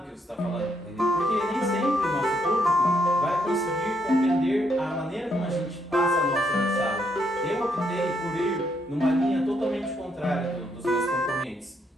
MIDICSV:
0, 0, Header, 1, 3, 480
1, 0, Start_track
1, 0, Tempo, 410397
1, 456, Time_signature, 12, 3, 24, 8
1, 13376, End_track
2, 0, Start_track
2, 0, Title_t, "Balafon"
2, 0, Program_c, 0, 12
2, 451, Note_on_c, 0, 53, 70
2, 693, Note_on_c, 0, 72, 55
2, 933, Note_off_c, 0, 53, 0
2, 1169, Note_on_c, 0, 65, 67
2, 1410, Note_on_c, 0, 71, 53
2, 1414, Note_off_c, 0, 72, 0
2, 1651, Note_off_c, 0, 65, 0
2, 1871, Note_off_c, 0, 71, 0
2, 1885, Note_on_c, 0, 71, 58
2, 1886, Note_on_c, 0, 55, 59
2, 2129, Note_on_c, 0, 72, 53
2, 2370, Note_off_c, 0, 55, 0
2, 2606, Note_on_c, 0, 67, 66
2, 2609, Note_off_c, 0, 71, 0
2, 2846, Note_on_c, 0, 71, 58
2, 2851, Note_off_c, 0, 72, 0
2, 3089, Note_off_c, 0, 67, 0
2, 3333, Note_on_c, 0, 53, 75
2, 3569, Note_off_c, 0, 71, 0
2, 3575, Note_on_c, 0, 72, 58
2, 3813, Note_off_c, 0, 53, 0
2, 4056, Note_on_c, 0, 65, 67
2, 4294, Note_off_c, 0, 72, 0
2, 4296, Note_on_c, 0, 71, 55
2, 4534, Note_off_c, 0, 65, 0
2, 4776, Note_on_c, 0, 76, 53
2, 4780, Note_on_c, 0, 60, 67
2, 5014, Note_off_c, 0, 71, 0
2, 5018, Note_on_c, 0, 77, 55
2, 5256, Note_off_c, 0, 60, 0
2, 5494, Note_off_c, 0, 76, 0
2, 5499, Note_on_c, 0, 72, 72
2, 5735, Note_off_c, 0, 77, 0
2, 5738, Note_on_c, 0, 76, 56
2, 5975, Note_off_c, 0, 72, 0
2, 6215, Note_on_c, 0, 53, 81
2, 6448, Note_on_c, 0, 72, 56
2, 6455, Note_off_c, 0, 76, 0
2, 6693, Note_off_c, 0, 53, 0
2, 6931, Note_on_c, 0, 65, 75
2, 7170, Note_off_c, 0, 72, 0
2, 7172, Note_on_c, 0, 71, 58
2, 7411, Note_off_c, 0, 65, 0
2, 7632, Note_off_c, 0, 71, 0
2, 7646, Note_on_c, 0, 71, 55
2, 7648, Note_on_c, 0, 55, 71
2, 7898, Note_on_c, 0, 72, 59
2, 8130, Note_off_c, 0, 55, 0
2, 8369, Note_off_c, 0, 71, 0
2, 8372, Note_on_c, 0, 67, 70
2, 8615, Note_off_c, 0, 72, 0
2, 8616, Note_on_c, 0, 71, 53
2, 8852, Note_off_c, 0, 67, 0
2, 9096, Note_on_c, 0, 53, 68
2, 9332, Note_on_c, 0, 72, 60
2, 9334, Note_off_c, 0, 71, 0
2, 9574, Note_off_c, 0, 53, 0
2, 9814, Note_on_c, 0, 65, 67
2, 10050, Note_on_c, 0, 71, 56
2, 10052, Note_off_c, 0, 72, 0
2, 10293, Note_off_c, 0, 65, 0
2, 10531, Note_on_c, 0, 60, 64
2, 10534, Note_on_c, 0, 76, 58
2, 10771, Note_off_c, 0, 71, 0
2, 10776, Note_on_c, 0, 77, 53
2, 11012, Note_off_c, 0, 60, 0
2, 11253, Note_off_c, 0, 76, 0
2, 11254, Note_on_c, 0, 72, 61
2, 11494, Note_off_c, 0, 77, 0
2, 11495, Note_on_c, 0, 76, 56
2, 11733, Note_off_c, 0, 72, 0
2, 11973, Note_on_c, 0, 53, 77
2, 12207, Note_on_c, 0, 72, 50
2, 12214, Note_off_c, 0, 76, 0
2, 12453, Note_off_c, 0, 53, 0
2, 12686, Note_on_c, 0, 65, 73
2, 12930, Note_off_c, 0, 72, 0
2, 13169, Note_off_c, 0, 65, 0
2, 13376, End_track
3, 0, Start_track
3, 0, Title_t, "Melodica"
3, 0, Program_c, 1, 22
3, 1153, Note_on_c, 1, 65, 74
3, 1386, Note_off_c, 1, 65, 0
3, 1394, Note_on_c, 1, 67, 72
3, 1626, Note_off_c, 1, 67, 0
3, 1633, Note_on_c, 1, 69, 70
3, 1775, Note_off_c, 1, 69, 0
3, 1793, Note_on_c, 1, 69, 74
3, 1944, Note_off_c, 1, 69, 0
3, 1962, Note_on_c, 1, 69, 78
3, 2116, Note_off_c, 1, 69, 0
3, 2130, Note_on_c, 1, 67, 75
3, 2374, Note_on_c, 1, 71, 84
3, 2379, Note_off_c, 1, 67, 0
3, 2610, Note_on_c, 1, 69, 91
3, 2621, Note_off_c, 1, 71, 0
3, 2856, Note_on_c, 1, 67, 74
3, 2859, Note_off_c, 1, 69, 0
3, 3099, Note_on_c, 1, 65, 77
3, 3102, Note_off_c, 1, 67, 0
3, 3802, Note_off_c, 1, 65, 0
3, 3819, Note_on_c, 1, 65, 68
3, 4039, Note_off_c, 1, 65, 0
3, 4061, Note_on_c, 1, 69, 72
3, 4970, Note_off_c, 1, 69, 0
3, 6937, Note_on_c, 1, 72, 93
3, 7429, Note_off_c, 1, 72, 0
3, 7431, Note_on_c, 1, 74, 95
3, 8163, Note_off_c, 1, 74, 0
3, 8166, Note_on_c, 1, 71, 76
3, 8396, Note_off_c, 1, 71, 0
3, 8405, Note_on_c, 1, 69, 83
3, 8883, Note_off_c, 1, 69, 0
3, 8891, Note_on_c, 1, 67, 67
3, 9118, Note_off_c, 1, 67, 0
3, 9125, Note_on_c, 1, 69, 77
3, 10022, Note_off_c, 1, 69, 0
3, 12711, Note_on_c, 1, 71, 89
3, 12925, Note_off_c, 1, 71, 0
3, 12947, Note_on_c, 1, 72, 77
3, 13163, Note_off_c, 1, 72, 0
3, 13194, Note_on_c, 1, 74, 79
3, 13376, Note_off_c, 1, 74, 0
3, 13376, End_track
0, 0, End_of_file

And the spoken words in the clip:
do que você está falando? Uhum. Porque nem sempre o nosso público vai conseguir compreender a maneira como a gente passa a nossa mensagem. Eu optei por ir numa linha totalmente contrária do- dos meus concorrentes.